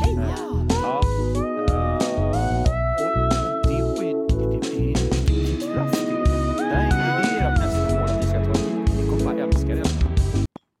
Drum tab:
CC |----------------|----------------|x---------------|----------------|
HH |x-x-x-o-x-x-x-o-|x-x-x-o-x-x-----|--x-x-o-x-x-x-o-|x-x-x-o-x-x-x-o-|
SD |----o-------o---|----o-------o-oo|-o--o-------o--o|-o--o-------o--o|
BD |o-----o---o-----|o-----o---o-----|o-----o---o---o-|------o---o--oo-|